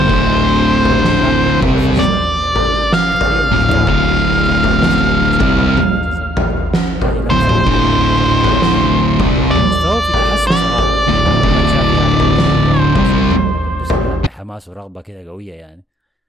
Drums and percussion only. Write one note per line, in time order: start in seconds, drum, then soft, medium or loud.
0.09 kick loud
0.09 floor tom medium
0.85 floor tom medium
1.04 snare medium
1.62 kick loud
1.62 floor tom medium
1.62 mid tom medium
1.97 mid tom medium
2.56 floor tom medium
2.92 snare medium
3.21 floor tom medium
3.69 mid tom medium
3.87 kick medium
3.87 floor tom medium
4.64 floor tom medium
4.82 snare medium
5.40 kick loud
5.40 floor tom medium
5.40 mid tom medium
5.77 mid tom medium
6.37 floor tom medium
6.37 mid tom medium
6.74 snare medium
7.02 floor tom medium
7.49 mid tom medium
7.67 kick medium
7.67 floor tom medium
8.44 floor tom medium
8.62 snare medium
9.20 kick loud
9.20 floor tom medium
9.20 mid tom medium
9.56 mid tom medium
10.14 floor tom medium
10.50 snare medium
10.78 floor tom medium
11.26 mid tom medium
11.43 kick loud
11.43 floor tom medium
12.20 floor tom medium
12.39 snare medium
12.96 kick loud
12.96 floor tom medium
12.96 mid tom medium
13.31 mid tom medium
13.90 floor tom medium
13.90 mid tom medium